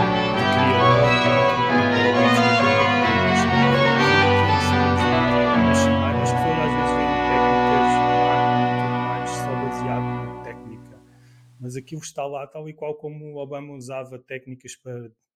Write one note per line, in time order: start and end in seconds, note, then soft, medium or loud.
0.00 0.36 A1 medium
0.00 0.31 A2 medium
0.00 0.36 A2 medium
0.00 0.34 F#3 medium
0.00 0.31 B3 medium
0.00 0.32 D4 medium
0.00 0.34 D4 medium
0.00 0.32 F#4 medium
0.00 0.12 G4 medium
0.00 0.13 G5 medium
0.12 0.35 A4 medium
0.12 0.35 A5 loud
0.34 0.80 G1 medium
0.34 0.80 G2 medium
0.34 0.77 G2 medium
0.34 1.69 B3 medium
0.34 1.68 E4 medium
0.34 0.60 G4 medium
0.34 0.57 G5 loud
0.57 0.69 A4 medium
0.57 0.62 A5 medium
0.69 0.82 B4 medium
0.69 0.80 B5 loud
0.79 1.24 B1 medium
0.79 1.21 B2 medium
0.79 1.25 B2 medium
0.79 1.22 B3 medium
0.79 1.22 E4 medium
0.79 1.22 G4 medium
0.79 0.94 C#5 loud
0.79 0.91 C#6 loud
0.91 1.05 D5 medium
0.91 1.03 D6 medium
1.01 1.27 E5 medium
1.01 1.24 E6 loud
1.23 1.69 A1 medium
1.23 1.66 A2 medium
1.23 1.70 A2 medium
1.23 1.66 B3 medium
1.23 1.67 E4 medium
1.23 1.67 G4 medium
1.23 1.50 C#5 loud
1.23 1.47 C#6 loud
1.47 1.71 B4 medium
1.47 1.70 B5 loud
1.69 2.15 G#1 medium
1.69 2.11 G#2 medium
1.69 2.15 G#2 medium
1.69 2.14 G#3 medium
1.69 2.14 B3 medium
1.69 2.14 F4 medium
1.69 1.79 G#4 medium
1.69 1.92 G#5 loud
1.92 2.04 A#4 medium
1.92 2.03 A#5 loud
2.04 2.09 B4 medium
2.04 2.15 B5 loud
2.14 2.59 A#1 medium
2.14 2.56 A#2 medium
2.14 2.59 A#2 medium
2.14 2.56 B3 medium
2.14 2.59 B3 medium
2.14 2.56 C#4 medium
2.14 2.58 F4 medium
2.14 2.56 F4 medium
2.14 2.25 C#5 loud
2.14 2.19 C#6 loud
2.26 2.38 D#5 medium
2.26 2.37 D#6 loud
2.36 2.60 F5 loud
2.36 2.59 F6 loud
2.59 3.04 G#1 medium
2.59 3.04 G#2 medium
2.59 3.01 G#2 medium
2.59 3.04 B3 medium
2.59 3.01 B3 medium
2.59 3.02 C#4 medium
2.59 3.04 F4 medium
2.59 3.02 F4 medium
2.59 2.83 C#5 loud
2.59 2.81 C#6 loud
2.81 3.04 B4 medium
2.81 3.04 B5 loud
3.03 3.50 F#1 medium
3.03 3.47 F#2 medium
3.03 3.51 F#2 medium
3.03 3.51 A#3 medium
3.03 3.12 E4 medium
3.03 3.50 F#4 medium
3.03 3.27 E5 loud
3.26 3.40 F#4 medium
3.26 3.38 F#5 medium
3.38 3.50 G4 medium
3.38 3.51 G5 loud
3.50 3.98 C#2 medium
3.50 3.95 A#3 medium
3.50 3.98 A#3 medium
3.50 3.95 C#4 medium
3.50 3.98 F#4 medium
3.50 3.95 F#4 medium
3.50 3.64 A#4 medium
3.50 3.62 A#5 loud
3.62 3.75 B4 medium
3.62 3.74 B5 loud
3.74 3.87 C#5 medium
3.74 3.86 C#6 loud
3.85 3.96 A#4 medium
3.85 3.99 A#5 loud
3.97 4.47 G1 medium
3.97 4.44 G2 medium
3.97 4.47 G2 medium
3.97 4.44 B3 medium
3.97 4.47 B3 medium
3.97 4.47 D4 medium
3.97 4.44 D4 medium
3.97 4.23 G4 loud
3.97 4.22 G5 loud
4.22 4.46 B4 medium
4.22 4.48 B5 loud
4.47 4.99 F#1 medium
4.47 4.96 F#2 medium
4.47 4.99 F#2 medium
4.47 4.98 B3 medium
4.47 4.98 D4 medium
4.47 4.74 A4 medium
4.47 4.56 A5 loud
4.73 4.98 G4 medium
4.73 4.81 G5 medium
4.98 5.54 B1 medium
4.98 5.51 B2 medium
4.98 5.54 B2 medium
4.98 5.50 B3 medium
4.98 5.54 B3 medium
4.98 5.53 D4 medium
4.98 5.51 D4 medium
4.98 5.13 F#4 medium
4.98 5.05 F#5 loud
5.12 5.26 E4 medium
5.12 5.27 E5 medium
5.25 5.55 D4 medium
5.25 5.55 D5 loud
5.53 6.12 F#1 medium
5.53 6.10 F#2 medium
5.53 6.12 F#2 medium
5.53 6.10 A#3 medium
5.53 5.87 A#3 medium
5.53 6.12 C#4 medium
5.53 6.10 C#4 medium
5.53 5.87 E4 medium
5.53 6.10 E4 medium
5.53 6.14 C#5 medium
6.13 10.14 B1 medium
6.13 10.13 B2 medium
6.13 10.14 B2 medium
6.13 10.14 B3 medium
6.13 10.13 D4 medium
6.13 10.13 F#4 medium
6.13 10.14 B4 loud
6.20 10.21 B3 medium
6.27 6.34 D4 medium
6.34 10.35 F#4 medium
6.41 10.41 D5 medium